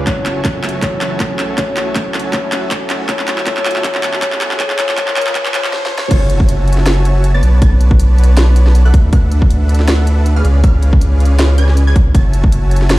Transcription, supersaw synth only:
0.07 F#4 C#5 E5 G#5 A5
0.82 F#4 C#5 E5 G#5 A5
1.58 F#4 C#5 E5 G#5 A5
2.34 F#4 C#5 E5 G#5 A5
3.09 F#4 C#5 E5 G#5 A5
3.47 F#4 C#5 E5 G#5 A5
3.84 F#4 C#5 E5 G#5 A5
4.22 F#4 C#5 E5 G#5 A5
4.60 F4 C#5 F5 G#5
4.79 F4 C#5 F5 G#5
4.98 F4 C#5 F5 G#5
5.16 F4 C#5 F5 G#5
5.35 F4 C#5 F5 G#5
5.54 F4 C#5 F5 G#5
6.11 F#4 C#5 E5 G#5 A5
7.34 B3 B4 C#5 D5 A5
7.62 B3 B4 C#5 D5 A5
8.85 D4 A4 B4 E5 F#5
9.13 D4 A4 B4 E5 F#5
10.36 C#4 G#4 B4 D5 F5
10.64 C#4 G#4 B4 D5 F5
11.58 C#4 G#4 B4 D5 G#5
11.87 C#4 G#4 B4 D5 G#5
12.15 F#4 C#5 E5 G#5 A5

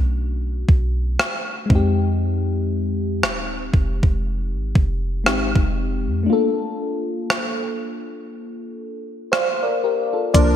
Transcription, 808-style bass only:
Already playing: B1
0.69 B1
1.70 F2
3.23 D#1
3.74 F1
4.03 F1
4.54 G#1
4.76 F1
5.27 G#1
5.56 F1
6.07 F2
10.35 C2

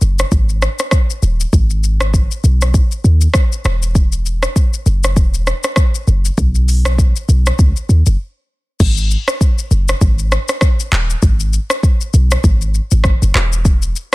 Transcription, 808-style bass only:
0.01 F#1
0.32 G#1
1.23 D#1
1.53 G#1
2.44 B1
3.04 D#2
3.65 E1
4.86 F#1
5.17 E1
6.08 F#1
6.38 B1
7.29 B1
7.59 C#2
7.89 D#2
8.07 F#1
8.80 G#1
9.71 F#1
10.01 G#1
10.92 D#1
11.23 G#1
12.14 B1
12.44 G#1
12.92 G#1
13.22 F#1
13.35 E1

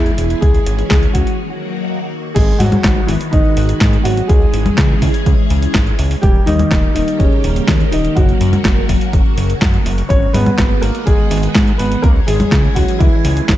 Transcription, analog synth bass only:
Already playing: E2
0.18 E1
0.42 C#2
0.67 G#1
0.91 C#2
1.15 C#2
2.36 G#1
2.60 G#2
2.84 G#1
3.09 G#1
3.33 G#1
3.57 G#1
3.81 G#2
4.05 G#1
4.29 C#2
4.54 G#1
4.78 C#2
5.02 C#2
5.26 C#2
5.50 C#2
5.75 G#1
5.99 C#2
6.23 D#1
6.47 D#2
6.71 D#1
6.96 D#1
7.20 D#1
7.44 D#1
7.68 D#2
7.92 D#1
8.17 F#1
8.41 F#2
8.65 F#1
8.89 F#1
9.13 F#1
9.38 F#1
9.62 F#2
9.86 F#1
10.10 G#1
10.34 G#2
10.59 G#1
10.83 G#1
11.07 G#1
11.31 G#1
11.55 G#2
11.79 G#1
12.04 C#2
12.28 G#1
12.52 C#2
12.76 C#2
13.00 C#2
13.25 C#2
13.49 G#1

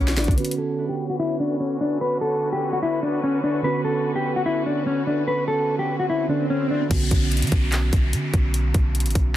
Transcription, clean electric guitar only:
Already playing: C#4
0.17 D4
0.38 B4
0.58 A4
0.89 G4
1.10 F#4
1.19 E4
1.40 D4
1.60 C#4
1.81 D4
2.01 B4
2.21 A4
2.53 G4
2.73 F#4
2.82 E4
3.03 D4
3.23 C#4
3.44 D4
3.64 B4
3.85 A4
4.16 G4
4.36 F#4
4.46 E4
4.66 D4
4.87 C#4
5.07 D4
5.28 B4
5.48 A4
5.79 G4
5.99 F#4
6.10 E4
6.29 D4
6.50 C#4
6.71 D4

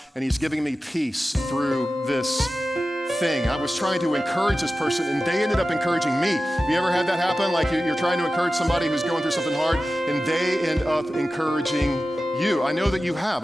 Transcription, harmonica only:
2.40 C5
3.09 D5
4.14 C5 D5 F5
4.49 G5
5.54 F5
6.24 G#5
6.59 A5
7.28 A5
7.64 C5 E5 G5
8.34 F5
8.68 D5
9.38 C5
9.73 C5

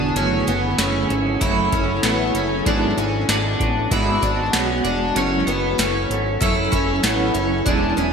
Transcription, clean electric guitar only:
Already playing: B3 D4 G#4
0.15 F#3 A3 E4 F#4 C#5
0.47 E4 F#4 C#5
0.78 A3 E4 F#4 C#5
1.08 E4 F#4 C#5
1.40 F#3 A3 E4 F#4 C#5
1.71 F#4 C#5
1.75 E4
2.03 A3 E4 F#4 C#5
2.33 E4 F#4 C#5
2.65 G#3 B3 F#4 G#4 D5
2.98 F#4 G#4
3.28 B3 F#4 G#4 D5
3.59 G#4 D5
3.63 F#4
3.91 G#3 B3 F#4 G#4 D5
4.21 G#4 D5
4.25 F#4
4.53 B3 F#4 G#4
4.84 F#4 G#4 D5
5.15 F#3 C#4 E4 A4 C#5
5.46 E4 A4 C#5
5.77 C#4 E4 A4 C#5
6.08 E4 A4 C#5
6.41 F#3 C#4 E4 A4 C#5
6.72 E4 A4 C#5
7.03 C#4 E4 A4 C#5
7.34 E4 A4 C#5
7.65 E3 G#3 B3 E4 G#4 D5
7.98 B3 E4 G#4

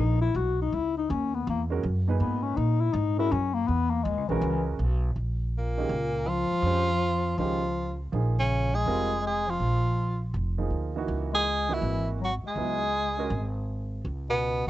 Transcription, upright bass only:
Already playing: A#1
0.34 B1
0.72 C#2
1.10 D#2
1.47 E2
1.83 F#2
2.20 G#2
2.57 A#2
2.93 G#2
3.32 F#2
3.68 E2
4.05 D#2
4.17 C#2
4.29 B1
4.41 C#2
4.79 B1
5.16 A#1
5.89 C#2
6.50 muted upright bass stroke
6.62 F2
7.38 C#2
8.13 A#1
8.86 F1
9.59 A#1
10.34 F1
10.70 D2
11.08 C#2
11.81 G#1
12.44 muted upright bass stroke
12.55 C#2
13.30 G#1
14.05 C#2

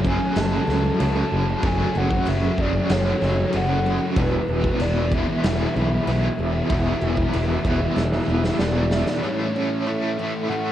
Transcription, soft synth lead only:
0.07 G#5
0.40 A5
1.02 A5
1.67 G#5
1.97 F#5
2.29 E5
2.61 D5
2.92 C#5
3.56 F#5
4.19 B4
4.81 D5
5.14 E5
8.59 D5
9.23 C#5
9.87 E5
10.49 F#5

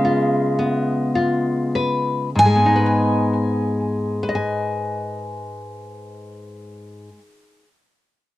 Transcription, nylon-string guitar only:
Already playing: C#3 G#3 B3 B4
0.05 F4
0.59 B3
1.15 F4
1.75 B4
2.35 G#2
2.45 G#3
2.55 B3
2.66 D#4
2.76 B4
4.23 B4
4.29 D#5
4.35 G#5

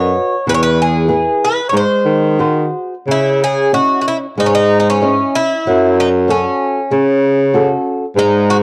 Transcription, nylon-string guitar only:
Already playing: F#4 B4 D#5
0.47 E3
1.08 E4 G#4 B4
1.73 G#3
2.39 F#4 G#4 C5
3.08 C#3
3.73 C#4 E4 D#5
4.38 G#3
5.02 C#4 E4 D#5
5.67 F#3
6.28 C#4 F#4 A4
6.91 C#3
7.54 C#4 F#4 A4
8.17 G#3

